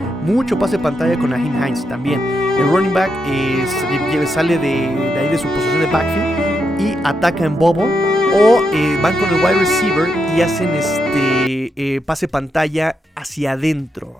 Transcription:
<<
  \new Staff \with { instrumentName = "Cello" } { \time 3/4 \key b \minor \tempo 4 = 64 b2 g'4 | \key d \major fis'4. e'8 d'8 fis'8 | e'8 d'16 cis'8. r8 g'4 | fis'4. e'8 d'8 fis'8 | }
  \new Staff \with { instrumentName = "Grand piano" } { \clef bass \time 3/4 \key b \minor <b,, b,>8 <fis b d'>8 <b,, b,>8 <fis b d'>8 <b,, b,>8 <fis b d'>8 | \key d \major d,16 a,16 fis16 a16 d'16 a16 fis16 a,16 fis16 a16 d'16 a16 | <e,, e,>16 e16 g16 a16 cis'16 a16 g16 e16 g16 a16 cis'16 a16 | d,16 a,16 fis16 a16 d'16 a16 fis16 a,16 fis16 a16 d'16 a16 | }
>>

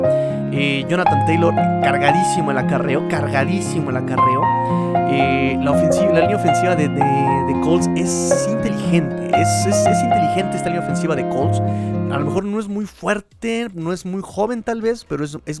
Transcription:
<<
  \new Staff \with { instrumentName = "Upright piano" } { \time 4/4 \key des \major \tempo 4 = 116 ees''2 aes''4 f''8 f''8 | aes''4. r2 r8 | c'''8 bes''4 f''8 f''4 ees''16. des''32 ees''8 | f''8 f''4 aes''8 bes''4. r8 |
des''2 f''8. ees''16 f''8 f''8~ | f''2. r4 | }
  \new Staff \with { instrumentName = "Steel-string acoustic guitar" } { \clef bass \time 4/4 \key des \major << { <ees' f'>8 aes4 ees'4 f'4 aes8 | ees'8 aes4 ees'4 f'4. | f'8 c'4 f'4 f'4 c'8 | f'8 c'4 f'4 f'4 c'8 |
ees'8 aes4 ees'4 f'4 aes8 | ees'8 aes4 ees'4 f'4 aes8 | } \\ { des4 f4 aes,4 f4 | des4 f4 aes,4 des8 c8 | bes,4 f4 f,4 f4 | bes,4 f4 f,4 f4 |
des4 f4 aes,4 f4 | des4 f4 aes,4 f4 | } >> }
>>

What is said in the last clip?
Eh, Jonathan Taylor cargadísimo el acarreo, cargadísimo el acarreo. La, ofensiva, la línea ofensiva de, Colts es inteligente. Es, es, inteligente esta línea ofensiva de Colts. A lo mejor no es muy fuerte, no es muy joven tal vez, pero es,